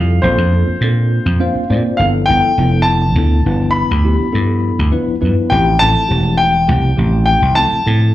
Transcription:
0.00 0.19 F2 medium
0.00 0.23 G3 medium
0.00 0.23 C4 soft
0.00 0.24 E4 medium
0.00 0.23 F4 medium
0.00 0.23 A4 medium
0.00 0.26 F5 medium
0.22 0.36 A#1 medium
0.22 0.47 A#3 medium
0.22 0.47 C4 medium
0.22 0.47 D4 medium
0.22 0.47 F4 medium
0.22 0.48 A4 medium
0.22 1.36 C5 medium
0.38 0.63 F2 medium
0.52 0.75 A#3 medium
0.52 0.75 C4 medium
0.52 0.75 D4 medium
0.52 0.75 F4 medium
0.52 0.75 A4 medium
0.68 muted slap bass stroke soft
0.81 1.18 A#2 medium
0.81 1.26 A#3 medium
0.81 1.26 C4 medium
0.81 1.26 D4 medium
0.81 1.27 F4 medium
0.81 1.27 A4 medium
1.26 1.38 F2 medium
1.39 1.62 A#3 medium
1.39 1.62 C4 medium
1.39 1.62 D4 medium
1.39 1.63 F4 medium
1.39 1.63 C5 medium
1.39 1.68 F5 medium
1.55 muted slap bass stroke soft
1.70 1.82 A#2 medium
1.70 1.99 A#3 medium
1.70 1.99 C4 medium
1.70 1.98 D4 medium
1.70 2.00 F4 medium
1.70 2.00 C5 medium
1.70 1.97 D5 medium
1.97 2.24 G1 medium
1.97 2.23 F3 medium
1.97 2.23 B3 medium
1.97 2.23 D4 medium
1.97 2.23 E4 medium
1.97 2.23 A4 medium
1.97 2.04 F5 medium
2.26 2.41 G1 medium
2.26 2.51 F3 medium
2.26 2.50 B3 medium
2.26 2.51 D4 medium
2.26 2.51 E4 medium
2.26 2.51 A4 medium
2.26 2.82 G5 medium
2.58 3.16 F1 medium
2.58 3.02 F3 medium
2.58 3.02 B3 medium
2.58 3.02 D4 medium
2.58 3.03 E4 medium
2.58 3.03 A4 medium
2.82 3.69 A5 medium
3.16 3.41 D2 medium
3.16 3.38 F3 medium
3.16 3.39 B3 medium
3.16 3.39 D4 medium
3.16 3.39 E4 medium
3.16 3.39 A4 medium
3.45 3.83 G1 medium
3.45 3.90 F3 medium
3.45 3.90 B3 medium
3.45 3.90 D4 medium
3.45 3.90 E4 medium
3.45 3.90 B4 medium
3.71 4.86 B5 medium
3.91 4.15 D2 medium
4.04 4.27 F3 medium
4.04 4.27 B3 medium
4.04 4.27 D4 medium
4.04 4.27 E4 medium
4.04 4.27 G4 medium
4.20 muted slap bass stroke soft
4.32 4.71 G2 medium
4.32 4.77 F3 medium
4.32 4.77 B3 soft
4.32 4.78 D4 medium
4.32 4.78 E4 medium
4.32 4.78 A4 medium
4.79 4.91 D2 medium
4.92 5.14 F3 medium
4.92 5.15 B3 medium
4.92 5.15 D4 medium
4.92 5.14 E4 medium
4.92 5.15 B4 medium
5.08 muted slap bass stroke soft
5.21 5.34 G2 medium
5.21 5.50 F3 medium
5.21 5.51 B3 medium
5.21 5.51 D4 medium
5.21 5.51 E4 medium
5.21 5.51 B4 medium
5.50 5.76 A1 medium
5.50 5.75 F3 medium
5.50 5.75 A3 medium
5.50 5.75 C4 medium
5.50 5.75 E4 medium
5.50 5.75 G4 medium
5.50 5.78 G5 medium
5.79 5.94 A1 medium
5.79 6.02 F3 medium
5.79 6.02 A3 medium
5.79 6.02 C4 medium
5.79 6.02 E4 medium
5.79 6.02 A4 medium
5.79 6.35 A5 loud
6.08 6.69 E1 medium
6.08 6.53 F3 medium
6.08 6.53 A3 medium
6.08 6.54 C4 soft
6.08 6.54 E4 medium
6.08 6.54 G4 medium
6.37 7.22 G5 medium
6.68 6.93 C2 medium
6.68 6.90 F3 medium
6.68 6.90 A3 medium
6.68 6.90 C4 medium
6.68 6.91 E4 medium
6.68 6.91 G4 medium
6.97 7.35 A1 medium
6.97 7.42 F3 medium
6.97 7.42 A3 medium
6.97 7.42 C4 medium
6.97 7.42 E4 medium
6.97 7.42 G4 medium
7.26 7.54 G5 medium
7.42 7.67 C2 medium
7.55 7.79 F3 medium
7.55 7.78 A3 medium
7.55 7.79 C4 medium
7.55 7.79 E4 medium
7.55 7.79 A4 medium
7.55 8.15 A5 loud
7.72 muted slap bass stroke soft
7.86 8.15 A2 medium
7.86 8.15 F3 medium
7.86 8.15 A3 medium
7.86 8.15 C4 medium
7.86 8.15 E4 medium
7.86 8.15 A4 medium

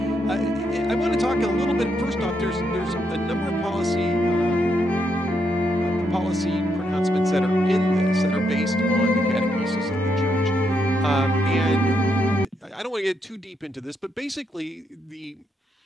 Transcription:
0.00 0.60 C#2 soft
0.00 0.64 A3 soft
0.00 0.63 C#4 soft
0.00 0.24 E4 soft
0.24 0.65 E4 soft
0.63 2.96 D2 soft
0.63 1.44 A3 soft
0.63 2.19 D4 soft
0.63 1.81 F4 soft
1.42 2.21 G3 soft
1.79 2.19 A#4 soft
2.17 2.98 F3 soft
2.17 2.98 F4 soft
2.17 2.62 A4 soft
2.60 2.72 A#4 soft
2.70 2.80 A4 soft
2.79 2.90 G4 soft
2.88 2.98 A4 soft
2.95 3.71 E2 soft
2.95 3.37 A3 soft
2.95 3.72 E4 soft
2.95 3.72 G4 soft
3.35 3.73 G3 soft
3.72 6.84 F2 soft
3.72 4.11 A3 soft
3.72 4.53 D4 soft
3.72 4.87 F4 medium
4.11 4.51 A#3 soft
4.50 5.27 A3 soft
4.50 5.28 C4 soft
4.89 5.29 G4 soft
5.27 6.03 A3 soft
5.27 6.05 D4 soft
5.27 6.06 F4 soft
6.04 6.81 G3 soft
6.04 6.83 D4 soft
6.04 6.83 E4 soft
6.81 9.92 F#2 soft
6.81 8.33 F#3 soft
6.81 7.59 D4 soft
6.81 7.97 F#4 medium
7.61 8.36 D4 soft
7.98 8.38 D5 soft
8.36 8.74 A3 soft
8.36 9.90 A3 soft
8.36 9.55 C5 medium
8.76 9.17 A#3 soft
9.15 9.56 C4 soft
9.53 9.93 D4 soft
9.53 9.91 A#4 medium
9.92 12.45 G2 soft
9.92 11.55 C4 soft
9.92 10.34 D4 soft
9.92 10.71 A4 medium
10.33 12.34 C4 soft
10.73 12.45 G4 medium
11.53 11.94 A#3 soft
11.92 12.33 A3 soft
12.31 12.45 G3 soft
12.31 12.45 A#3 soft

